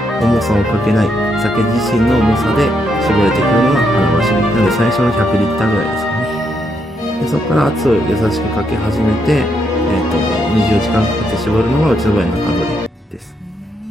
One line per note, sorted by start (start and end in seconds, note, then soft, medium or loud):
0.00 0.17 C2 soft
0.00 0.17 C3 soft
0.00 0.61 G3 soft
0.00 0.60 A#3 soft
0.00 0.17 D#4 soft
0.00 0.60 G4 soft
0.00 0.11 C5 medium
0.00 0.60 G5 soft
0.08 0.21 D#5 medium
0.08 0.20 D#5 medium
0.20 0.65 D#2 soft
0.20 0.65 A#4 soft
0.20 0.42 D5 medium
0.20 0.44 D5 medium
0.42 0.56 C5 medium
0.42 0.47 C5 soft
0.54 0.59 A#4 soft
0.54 0.63 A#4 medium
0.64 1.09 F1 soft
0.64 1.09 F2 soft
0.64 1.98 G#3 soft
0.64 2.43 G#3 soft
0.64 2.43 F4 soft
0.64 1.54 G#4 soft
0.64 0.69 C5 medium
0.64 0.76 C5 medium
0.64 1.07 F5 soft
0.76 1.11 D5 medium
0.76 1.10 D5 medium
1.08 1.54 G#1 soft
1.08 1.54 G#2 soft
1.08 1.31 D#5 medium
1.08 1.52 F5 soft
1.32 1.54 F5 medium
1.32 1.38 F5 medium
1.53 1.97 A#1 soft
1.53 1.97 A#2 medium
1.53 2.41 F4 soft
1.53 1.75 D5 medium
1.53 1.64 D5 medium
1.53 1.97 F5 soft
1.76 1.88 G#4 medium
1.76 1.87 G#4 medium
1.86 1.97 C5 medium
1.86 1.93 C5 medium
1.98 2.42 D2 medium
1.98 2.42 D3 medium
1.98 2.43 A#3 medium
1.98 2.19 A#4 medium
1.98 2.22 A#4 medium
1.98 2.42 F5 soft
2.20 2.31 G#4 medium
2.20 2.34 G#4 medium
2.32 2.44 G4 medium
2.42 2.87 D#2 medium
2.42 2.87 D#3 medium
2.42 4.21 G3 medium
2.42 2.87 G3 medium
2.42 4.21 D#4 medium
2.42 2.87 D#4 medium
2.42 2.55 A#4 medium
2.42 3.29 G5 medium
2.54 2.88 D5 medium
2.86 3.30 D2 medium
2.86 3.31 D3 medium
2.86 3.31 F3 medium
2.86 3.31 G4 medium
2.86 3.10 C5 medium
2.86 3.11 C5 medium
3.09 3.30 A#4 medium
3.09 3.33 A#4 medium
3.30 3.76 C2 medium
3.30 3.76 C3 medium
3.30 3.76 D#3 medium
3.30 3.75 G4 medium
3.30 3.44 C5 medium
3.30 3.43 C5 medium
3.30 3.74 G5 medium
3.42 3.77 D5 medium
3.42 3.75 D5 medium
3.75 4.21 A#1 medium
3.75 4.21 A#2 medium
3.75 4.20 G3 medium
3.75 4.21 D#4 medium
3.75 3.88 D#5 medium
3.75 4.19 G5 medium
3.86 4.19 D5 medium
4.20 4.67 G#1 medium
4.20 4.66 G#2 medium
4.20 4.67 G#3 medium
4.20 4.65 F4 medium
4.20 5.11 F4 medium
4.20 4.30 C5 medium
4.20 4.42 C5 medium
4.20 4.66 F5 medium
4.42 4.48 D5 medium
4.42 4.54 D5 medium
4.55 4.67 C5 medium
4.55 4.68 C5 medium
4.65 5.12 A#1 medium
4.65 5.12 A#2 medium
4.65 5.12 F3 medium
4.65 6.71 A#3 medium
4.65 5.12 G#4 medium
4.65 4.76 A#4 medium
4.65 4.77 A#4 medium
4.65 5.10 A#5 medium
4.77 5.11 D5 medium
5.11 6.74 D#2 medium
5.11 6.74 G3 soft
5.11 6.77 G4 soft
5.11 6.76 G4 soft
5.11 5.61 D5 medium
5.11 5.38 D5 medium
5.11 6.74 A#5 soft
5.58 6.75 D#5 soft
5.58 6.75 D#5 medium
6.98 10.52 D#2 soft
6.98 8.75 F#3 soft
6.98 7.40 A#3 soft
6.98 8.75 A#3 soft
6.98 7.09 A#3 soft
6.98 8.75 F#4 soft
6.98 7.19 D#5 medium
7.10 7.21 D#4 soft
7.20 7.32 A#3 soft
7.20 7.31 A#4 medium
7.32 7.43 D#4 soft
7.32 7.43 C#5 medium
7.43 7.54 A#3 soft
7.43 8.76 D#4 medium
7.43 7.66 B4 medium
7.54 7.65 D#4 soft
7.66 7.77 A#3 soft
7.66 7.70 A#4 medium
7.77 7.89 D#4 soft
7.77 7.82 G#4 medium
7.88 7.98 A#3 soft
7.88 8.21 A#4 medium
7.99 8.11 D#4 soft
8.12 8.22 A#3 soft
8.22 8.34 D#4 soft
8.22 8.27 G#4 medium
8.32 8.44 A#3 soft
8.32 8.66 F#4 medium
8.45 8.56 D#4 soft
8.56 8.67 A#3 soft
8.67 8.78 D#4 soft
8.67 8.78 G#4 medium
8.77 12.32 F3 medium
8.77 8.88 G#3 soft
8.77 10.53 B3 soft
8.77 9.22 C#4 medium
8.77 12.32 G#4 medium
8.77 8.85 A#4 medium
8.88 9.00 B3 soft
8.99 9.11 D#4 soft
8.99 9.22 G#4 medium
9.11 9.22 F4 soft
9.22 9.67 B3 medium
9.22 9.34 D#4 medium
9.22 9.56 G#4 medium
9.32 9.44 B3 soft
9.44 9.56 G#3 medium
9.55 9.67 B3 soft
9.55 9.68 A#4 medium
9.66 9.77 D#4 soft
9.66 10.12 D#4 medium
9.66 10.01 B4 medium
9.78 9.89 F4 soft
9.89 10.00 D#4 soft
10.00 10.12 B3 soft
10.00 10.12 C#5 medium
10.11 10.23 G#3 medium
10.11 10.55 B3 medium
10.11 10.34 D#5 medium
10.22 10.33 B3 soft
10.33 10.45 D#4 soft
10.33 10.55 F5 medium
10.45 10.56 F4 medium
10.55 12.33 D2 medium
10.55 10.66 G#3 medium
10.55 11.00 A#3 medium
10.55 12.86 A#3 medium
10.55 10.78 F5 medium
10.67 10.78 A#3 soft
10.78 10.90 D4 soft
10.78 10.89 D5 medium
10.90 11.01 F4 soft
10.90 11.01 F5 medium
11.00 12.34 A#3 medium
11.00 11.12 D4 medium
11.00 11.22 D#5 medium
11.12 11.23 A#3 soft
11.23 11.34 G#3 soft
11.23 11.34 D5 medium
11.34 11.46 A#3 soft
11.34 11.45 A#4 medium
11.45 11.56 D4 soft
11.45 11.56 B4 medium
11.57 11.69 F4 soft
11.57 11.90 A#4 medium
11.68 11.80 D4 soft
11.80 11.91 A#3 soft
11.90 12.02 G#3 soft
11.90 12.14 G#4 medium
12.02 12.14 A#3 soft
12.13 12.26 D4 soft
12.13 12.36 A#4 medium
12.25 12.36 F4 soft
12.35 12.86 A#1 soft
12.35 12.86 F3 soft
12.35 12.47 A#3 soft
12.35 12.86 D4 medium
12.35 12.86 A#4 soft
12.35 12.80 D#5 medium
12.47 12.59 D4 soft
12.58 12.70 F4 soft
12.69 12.81 D4 soft
12.80 12.86 A#3 soft
12.80 12.86 D5 medium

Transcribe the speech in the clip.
重さをかけない、酒自身の重さで絞れてくるのが荒走り。なんで最初の100リッターぐらいですかね。でそこから圧を優しくかけ始めて、えっ、ー、と、24時間かけて絞るのがうちの場合中取りです。